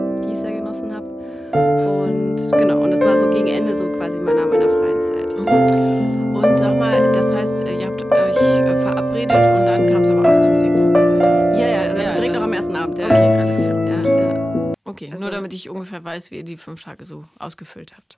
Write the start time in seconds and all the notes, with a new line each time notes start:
Already playing: C3 G3 C4 E4 G4 C5 D5 E5
1.53 D3 A4 F5
2.05 A3
2.53 D4 D5
3.01 A3 C5
4.27 A#4
4.52 F4 A4
5.47 C3 F5
5.52 A4
5.99 A3
6.43 D5
6.49 C3
6.92 C5
6.97 A3
8.12 D5
8.36 C5
8.40 C3
9.30 A#2 F5
9.35 D5
9.79 F3
10.24 D4 E5
10.75 F3
10.95 D5
11.20 D5 F5
12.15 F4
13.10 A2 C#5 E5
13.59 E3
14.04 C#4 C#5
14.55 E3